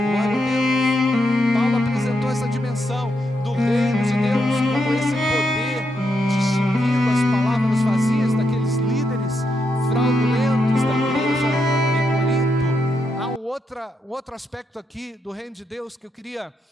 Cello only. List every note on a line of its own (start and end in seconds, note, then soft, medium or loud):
0.00 0.35 G#3 medium
0.33 1.15 C4 loud
1.13 1.97 A#3 medium
1.95 2.55 G#3 medium
3.55 3.95 A#3 loud
3.94 4.36 G#3 medium
4.35 4.76 C4 medium
4.75 5.14 D4 medium
5.15 5.71 D#4 loud
5.94 6.76 G3 medium
6.75 7.56 B3 medium
7.54 8.75 A3 medium
9.95 10.37 B3 medium
10.35 10.77 A3 medium
10.75 11.16 C4 medium
11.15 11.55 D4 medium
11.53 12.14 E4 medium